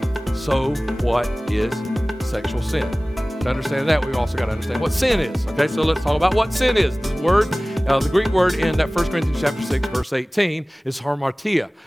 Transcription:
Already playing: analog synth pad A3 E4 G4 C5 E5
0.02 felt piano A3 G4 C5, marimba G4, kick, cabasa
0.16 cross-stick, cabasa
0.27 fm bass A1, felt piano A3 G4 C5, marimba E4, kick, high conga, low conga, cabasa
0.40 cabasa
0.51 marimba A3, felt piano A3 G4 C5, kick, cross-stick, high conga, cabasa
0.64 mid tom, cabasa
0.75 marimba A4, cabasa
0.88 felt piano A3 G4 C5, cross-stick, high conga, cabasa
0.99 fm bass A1, marimba G4, kick, low conga, cabasa
1.12 cabasa
1.23 fm bass E1, felt piano A3 G4 D5, marimba C4, cabasa
1.37 cabasa
1.48 marimba C4, kick, cabasa
1.61 felt piano A3 G4 C5, high conga, cabasa
1.72 marimba A3, cross-stick, mid tom, cabasa
1.85 high conga, cabasa
1.96 felt piano A3 G4 C5, marimba G4, kick, cabasa
2.09 cross-stick, cabasa
2.20 felt piano A3 G4 C5, marimba E4, kick, cabasa
2.33 cabasa
2.44 fm bass C2, marimba A3, felt piano A3 E4 D5, analog synth pad D4 E5, kick, cross-stick, high conga, cabasa
2.57 mid tom, cabasa
2.69 marimba A4, cabasa
2.81 felt piano A3 E4 D5, cross-stick, high conga, cabasa
2.93 fm bass C2, marimba G4, kick, cabasa
3.17 fm bass G1, felt piano A3 E4 E5, marimba C4, cabasa
3.30 cabasa
3.41 fm bass C2, marimba C4, kick, mid tom, high conga, cabasa
3.54 felt piano A3 E4 D5
3.65 marimba A3, cross-stick, mid tom, low conga, cabasa
3.78 cabasa
3.89 felt piano A3 E4 D5, marimba G4, kick, cabasa
4.02 cross-stick, cabasa
4.13 fm bass E2, felt piano A3 E4 D5, marimba E4, kick, high conga, low conga, cabasa
4.27 cabasa
4.38 felt piano G#3 E4 D5, marimba G#3, analog synth pad G#3 E4 B4, kick, cross-stick, high conga, cabasa
4.51 mid tom, cabasa
4.62 marimba G#4, cabasa
4.74 felt piano G#3 E4 D5, cross-stick, high conga, cabasa
4.86 fm bass E2, marimba G4, kick, low conga, cabasa
4.99 high conga, cabasa
5.10 fm bass E1, felt piano G#3 E4 E5, marimba B3, low conga, cabasa
5.23 cabasa
5.34 marimba B3, kick, cabasa
5.48 felt piano G#3 E4 D5, high conga, cabasa
5.59 marimba E4, cross-stick, mid tom, cabasa
5.71 high conga, cabasa
5.83 fm bass B1, felt piano G#3 E4 D5, marimba D4, kick, cabasa
5.96 marimba G#3, cross-stick, cabasa
6.07 fm bass E2, felt piano G#3 E4 D5, marimba B3, kick, cabasa
6.20 fm bass B1, cabasa
6.31 fm bass A1, analog synth pad G3 C4 E4 A4 E5, felt piano A3 G4 C5, marimba A3, kick, cross-stick, high conga, cabasa
6.44 mid tom, cabasa
6.55 marimba A4, kalimba D5, open hi-hat, cabasa
6.68 felt piano A3 G4 C5, kalimba C5, cross-stick, high conga, cabasa
6.80 fm bass A1, marimba G4, kick, cabasa
7.04 fm bass E1, felt piano A3 G4 D5, marimba C4, kalimba A4, open hi-hat, cabasa
7.17 kalimba A4, cabasa
7.28 fm bass A1, marimba C4, kick, mid tom, high conga, cabasa
7.41 felt piano A3 G4 C5, open hi-hat
7.51 marimba A3, kalimba G4, cross-stick, open hi-hat, mid tom, low conga, cabasa
7.65 kalimba G4, cabasa
7.76 marimba G4, kick, cabasa
7.90 felt piano A3 G4 D5, cross-stick, cabasa
8.00 fm bass A1, felt piano A3 G4 A4, marimba E4, kick, open hi-hat, high conga, low conga, cabasa
8.14 cabasa
8.25 felt piano A3 G4 C5, marimba A3, kick, cross-stick, high conga, cabasa
8.38 mid tom, cabasa
8.49 kalimba G4, marimba A4, open hi-hat, cabasa
8.62 felt piano A3 G4 C5, kalimba A4, cross-stick, high conga, cabasa
8.73 fm bass A1, marimba G4, kalimba A4, kick, low conga, cabasa
8.97 fm bass E1, felt piano A3 G4 D5, marimba C4, open hi-hat, cabasa
9.11 cabasa
9.22 marimba C4, kick, cabasa
9.34 felt piano A3 G4 C5, high conga
9.46 marimba A3, cross-stick, open hi-hat, mid tom, cabasa
9.59 high conga, cabasa
9.70 marimba G4, kick, open hi-hat, cabasa
9.83 felt piano A3 G4 D5, cross-stick, cabasa
9.94 felt piano A3 G4 A4, marimba E4, kick, open hi-hat, cabasa

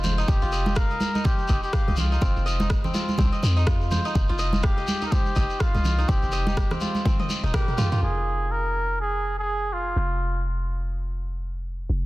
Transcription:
Already playing: 808-style bass F1, kora C4 D#4 F4 D#5
0.04 kora C5, high conga, low conga, shekere
0.18 kora D#4, shekere
0.28 808-style bass F1, muted trumpet G4, kick, shekere
0.42 808-style bass F1, kora F4, shekere
0.52 kora D#5, shekere
0.66 high conga, shekere
0.75 muted trumpet A#4, kora F5, kick, cross-stick, shekere
0.90 kora D#5, shekere
1.00 high conga, shekere
1.15 kora D#4, high conga, shekere
1.25 muted trumpet G4, kora C5, kick, high conga, low conga, shekere
1.38 shekere
1.48 808-style bass F1, kora D#5, kick, shekere
1.63 muted trumpet G4, shekere
1.73 kora F5, kick, cross-stick, shekere
1.88 808-style bass C2, kora D#5, high conga, shekere
1.96 muted trumpet F4, low conga, shekere
2.12 kora D#4, shekere
2.21 808-style bass F1, kora C4, kick, low conga, shekere
2.36 808-style bass F1, shekere
2.46 kora D#5, shekere
2.60 kora D#4, high conga, shekere
2.70 kick, cross-stick, shekere
2.84 kora C4, low conga, shekere
2.94 kora F4, high conga, shekere
3.08 high conga, shekere
3.18 808-style bass C2, kora C4, kick, high conga, low conga, shekere
3.32 kora D#5, shekere
3.43 808-style bass F2, high conga, shekere
3.57 kora D#4, shekere
3.67 kora F4, kick, cross-stick, shekere
3.81 shekere
3.91 kora C5, high conga, low conga, shekere
4.05 kora D#4, shekere
4.15 808-style bass F1, kick, shekere
4.29 808-style bass F1, kora F4, shekere
4.38 kora D#5, shekere
4.53 high conga, shekere
4.63 muted trumpet G4, kora F5, kick, cross-stick, shekere
4.77 kora D#5, shekere
4.87 high conga, shekere
5.01 kora D#4, high conga, shekere
5.06 muted trumpet A#4
5.12 muted trumpet G4, kora C5, kick, high conga, low conga, shekere
5.26 shekere
5.36 808-style bass F1, kora D#5, kick, shekere
5.50 shekere
5.60 muted trumpet F4, kora F5, kick, cross-stick, shekere
5.74 808-style bass C2, kora D#5, high conga, shekere
5.85 low conga, shekere
5.98 kora D#4, shekere
6.08 808-style bass F1, kora C4, muted trumpet G4, kick, low conga, shekere
6.22 808-style bass F1, shekere
6.32 kora D#5, shekere
6.47 kora D#4, high conga, shekere
6.57 kick, cross-stick, shekere
6.71 kora C4, cross-stick, low conga, shekere
6.80 kora F4, high conga, shekere
6.95 high conga, shekere
7.05 kora C4, kick, high tom, high conga, low conga, shekere
7.19 kora D#5, high tom, shekere
7.30 high conga, shekere
7.44 808-style bass D#1, kora D#4, mid tom, shekere
7.54 muted trumpet G4, kora A#4, kick, cross-stick, mid tom, shekere
7.68 mid tom, shekere
7.78 kora F4, mid tom, high conga, low conga, shekere
7.91 kora F4, mid tom, shekere
8.02 808-style bass F1, muted trumpet G#4
8.51 muted trumpet A#4
9.01 muted trumpet G#4
9.39 muted trumpet G#4
9.73 muted trumpet F4
9.96 808-style bass F1
11.89 808-style bass F1

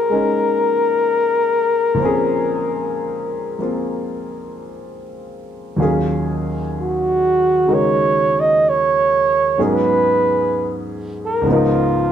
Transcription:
Already playing: grand piano A#2 F3 C4 C#4 G#4, flugelhorn A#4
0.10 grand piano G#3 C#4 D#4 A#4
1.95 grand piano A#2 F3
2.00 grand piano C4 C#4
2.05 grand piano G#4
3.59 grand piano F3 A#3 C4 F4
5.76 grand piano D#2 A#2 F#3 C#4 F5
5.82 grand piano G#4
6.80 flugelhorn F#4
7.67 grand piano C#3 G#3 D#4 F#4 A#4
7.74 flugelhorn C#5
8.40 flugelhorn D#5
8.69 flugelhorn C#5
9.58 grand piano G#2 F#3 B3 C#4 G#4
9.65 flugelhorn B4
11.25 flugelhorn A#4
11.42 grand piano C#2 G#2
11.46 grand piano F3 B3
11.51 grand piano D#4 A#4, flugelhorn F4

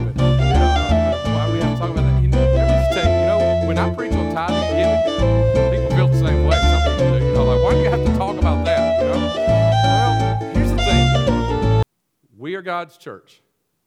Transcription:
0.16 upright bass C2, steel-string acoustic guitar D3 F3 A#3 D4 G4, violin D5
0.40 steel-string acoustic guitar A#3 D4 G4, violin F5
0.51 upright bass D2, steel-string acoustic guitar D3 F3 A#3 D4, violin F#5
0.55 steel-string acoustic guitar G4, violin G5
0.75 steel-string acoustic guitar A#3 D4 G4, violin F5
0.88 upright bass E2, steel-string acoustic guitar E3 A3 D4 E4 A4, violin E5
1.13 violin D5
1.24 upright bass A1, steel-string acoustic guitar E3 A3 D4 E4 A4
1.47 steel-string acoustic guitar D4 E4 A4
1.60 upright bass B1, steel-string acoustic guitar E3 A3 D4 E4 A4
1.83 steel-string acoustic guitar D4 E4 A4
1.96 upright bass C2, steel-string acoustic guitar C3 G3 B3 E4 G4
2.32 steel-string acoustic guitar C3 G3 B3 E4 G4, violin C5
2.53 steel-string acoustic guitar B3 E4 G4, violin E5
2.68 steel-string acoustic guitar C3 G3 B3 E4 G4
2.90 steel-string acoustic guitar B3 E4 G4, violin F5
3.03 upright bass F2, steel-string acoustic guitar F3 C4 E4 A4, violin E5
3.39 steel-string acoustic guitar F3 C4 E4 A4
3.61 steel-string acoustic guitar C4 E4 A4
3.76 steel-string acoustic guitar F3 C4 E4 A4
3.98 steel-string acoustic guitar C4 E4 A4
4.11 upright bass E2, steel-string acoustic guitar E3 A3 D4 E4 A4
4.48 steel-string acoustic guitar E3 A3 D4 E4 A4, violin D5
4.62 violin D#5
4.69 steel-string acoustic guitar D4 E4 A4, violin E5
4.83 steel-string acoustic guitar E3 A3 D4 E4 A4
5.05 steel-string acoustic guitar D4 E4 A4, violin D5
5.18 upright bass A1, steel-string acoustic guitar E3 G3 C4 E4 A4, violin C5
5.54 upright bass B1, steel-string acoustic guitar E3 G3 C4 E4 A4
5.76 steel-string acoustic guitar C4 E4 A4
5.90 upright bass C2, steel-string acoustic guitar E3 G3 C4 E4 A4
6.12 steel-string acoustic guitar C4 E4 A4
6.26 upright bass D2, steel-string acoustic guitar D3 F3 C4 D4 A4
6.52 violin F5
6.62 upright bass D2, steel-string acoustic guitar D3 F3 C4 D4 A4
6.84 steel-string acoustic guitar C4 D4 A4, violin D5
6.97 upright bass C2, steel-string acoustic guitar D3 F3 C4 D4 A4
7.01 violin C5
7.20 steel-string acoustic guitar C4 D4 A4, violin B4
7.33 upright bass B1, steel-string acoustic guitar B2 F#3 A3 D#4 F#4
7.69 upright bass C#2, steel-string acoustic guitar B2 F#3 A3 D#4 F#4
7.92 steel-string acoustic guitar A3 D#4 F#4
8.05 upright bass D#2, steel-string acoustic guitar B2 F#3 A3 D#4 F#4
8.27 steel-string acoustic guitar A3 D#4 F#4
8.41 upright bass E2, steel-string acoustic guitar E3 A#3 D4 G4
8.66 violin E5
8.77 steel-string acoustic guitar E3 A#3 D4 G4
8.98 steel-string acoustic guitar A#3 D4 G4, violin C5
9.13 steel-string acoustic guitar E3 A#3 D4 G4, violin D5
9.34 steel-string acoustic guitar A#3 D4 G4, violin E5
9.47 upright bass A1, steel-string acoustic guitar E3 G3 C#4 E4 A4
9.72 violin G5
9.83 steel-string acoustic guitar E3 G3 C#4 E4 A4
10.05 steel-string acoustic guitar C#4 E4 A4
10.19 steel-string acoustic guitar E3 G3 C#4 E4 A4
10.41 steel-string acoustic guitar C#4 E4 A4
10.54 upright bass G1, steel-string acoustic guitar D3 F3 A#3 D4 G4
10.79 violin F5
10.90 upright bass C2, steel-string acoustic guitar D3 F3 A#3 D4 G4
11.12 steel-string acoustic guitar A#3 D4 G4, violin D5
11.26 upright bass A#1, steel-string acoustic guitar D3 F3 A#3 D4 G4, violin A#4
11.48 steel-string acoustic guitar A#3 D4 G4, violin A4
11.62 upright bass A1, steel-string acoustic guitar E3 G3 C#4 E4 A4

